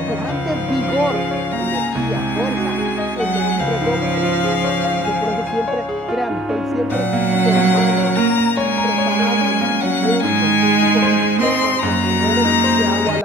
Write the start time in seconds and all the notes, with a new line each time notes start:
Already playing: A#1 F2 D#3 C#4 F4 A#4 C#5 D#5 F5 A#5
0.07 F2
0.27 C#2 F3 F5
0.48 G#2
0.68 C#4
0.89 F4
1.10 G#4
1.31 C#5
1.52 A#3 F5 A#5
1.74 G#5
1.93 C2 G#3 G#5
2.16 C3
2.36 D#4
2.57 F#4
2.78 G#4
2.98 D#5
3.18 F#3 F#5
3.39 G#5
3.59 C#2 F3 F5
3.81 G#2
4.02 C#4
4.23 F4
4.44 G#4
4.64 C#5
4.84 F5
5.05 G#5
5.25 F5
5.47 G#5
5.68 C#5
5.89 G#4
6.08 F4
6.30 G#2
6.49 C#4
6.71 G#2
6.90 A#2 F#3 F#5
7.13 A#3
7.34 C#4
7.56 A#3
7.77 A#4
7.98 C#5
8.16 A#3 A#4 A#5
8.38 A#5
8.57 G#3 C#5 G#5
8.77 A#5
8.98 C#5
9.19 A#4
9.41 C#4
9.61 A#3
9.81 F#3 C#4 F#5
10.03 A#3
10.20 G#2 G#3 G#5
10.42 D#3
10.63 G#3
10.83 D#4
11.02 C5
11.22 G#4
11.40 C4 D#5 C6
11.62 C6
11.80 F#2 A#3 A#5
12.04 F#3
12.24 G#3
12.44 D#4
12.64 C5
12.85 G#4
13.06 D#3 D#5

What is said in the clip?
pujante vigor, energía, fuerza, el hombre docto. Yo por eso siempre, créame, estoy siempre formándome, preparándome, leyendo, corrigiéndome los errores que hago al